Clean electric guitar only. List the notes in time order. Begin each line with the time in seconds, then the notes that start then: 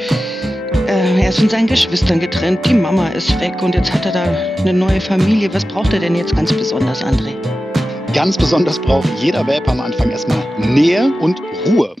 Already playing: C4
0.09 A2 D3 G3 E4
0.43 G3 C4 E4
0.73 D3 A3 C4 F#4
1.21 A3 C4 F#4
1.37 D3 A3 C4 F#4
1.69 D3 A3 C4 F#4
2.17 A3 C4 F#4
2.34 D3 A3 C4 F#4
2.66 D3 A3 C4 F#4
2.98 A3 C4 F#4
3.30 D3 A3 C4 F#4
3.78 A3 C4 F#4
3.92 D3 A3 C4 F#4
4.25 D3 A3 C4 F#4
4.72 A3 C4 F#4
4.87 D3 A3 C4 F#4
5.20 D3 A3 C4 F#4
5.52 D3 C4 F#4
5.85 A2 D3 G3 C4 E4 A4
6.33 G3 C4 E4 A4
6.48 A2 D3 G3 C4 E4 A4
6.80 G3 E4 A4
7.28 G3 C4 E4 A4
7.44 G3 E4 A4
7.76 A2 D3 G3 C4 E4 A4
8.07 G3 C4 E4 A4
8.40 B2 D#3 F#3 B3 D#4 A4
8.87 F#3 B3 D#4 A4
9.03 B2 D#3 F#3 B3 D#4 A4
9.35 F#3 B3 D#4 A4
9.82 F#3 B3 D#4 A4
9.98 F#3 B3 D#4 A4
10.30 B2 D#3 F#3 B3 D#4 A4
10.62 F#3 B3 D#4 A4
10.95 D3 A3 C4 F#4 A4
11.43 C4 F#4 A4
11.58 D3 A3 C4 F#4 A4